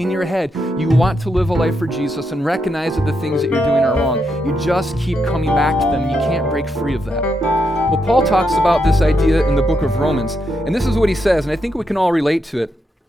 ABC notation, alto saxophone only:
X:1
M:3/4
L:1/8
Q:"Swing" 1/4=184
K:F#phr
V:1 name="Alto saxophone"
z6 | z6 | z6 | [K:Gdor] z F, D, B,2 B, |
B, A, G,3 z | z A, G, D2 D- | D C B,3 z | z B, G, E2 E |
z B, G, F E E | z F, E, G,2 G,- | G,4- G, z | z6 |
z6 |]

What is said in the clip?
in your head you want to live a life for Jesus and recognize that the things that you're doing are wrong, you just keep coming back to them and you can't break free of that. Well, Paul talks about this idea in the book of Romans, and this is what he says, and I think we can all relate to it.